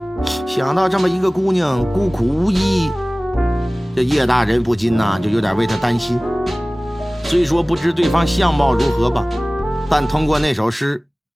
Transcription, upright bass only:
0.00 0.13 A1 medium
0.18 1.73 D2 medium
1.78 2.52 G1 medium
2.55 3.29 F#1 medium
3.33 4.61 A#1 medium
4.64 4.88 F#1 medium
4.90 6.42 F1 medium
6.47 7.72 A1 medium
7.78 8.01 F2 medium
8.03 9.53 A#1 medium
9.59 10.46 F1 medium

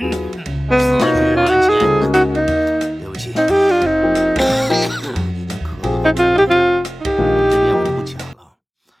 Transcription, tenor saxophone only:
0.71 1.05 B3 medium
1.03 1.36 D#4 medium
1.37 1.51 F4 medium
1.50 1.71 F#4 medium
1.69 2.02 G#4 medium
2.14 2.23 F#4 medium
2.36 2.99 D#4 medium
3.37 3.52 D#4 medium
3.50 3.73 G4 medium
3.71 3.88 F4 medium
3.86 4.38 D#4 medium
4.39 4.69 C4 medium
6.05 6.11 D#4 medium
6.18 6.37 F4 medium
6.38 6.44 G4 medium
6.50 6.82 F4 medium
7.06 8.16 G4 medium

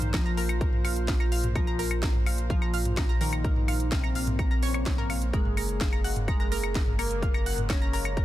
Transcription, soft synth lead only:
0.00 0.15 D#4 loud
0.14 1.46 F4 loud
1.56 2.41 F4 loud
2.50 3.12 F4 loud
3.21 3.93 D#4 loud
3.92 5.24 C4 loud
5.33 6.19 G#4 loud
6.28 6.89 G#4 loud
6.99 7.60 A#4 loud
7.70 8.24 C#5 loud

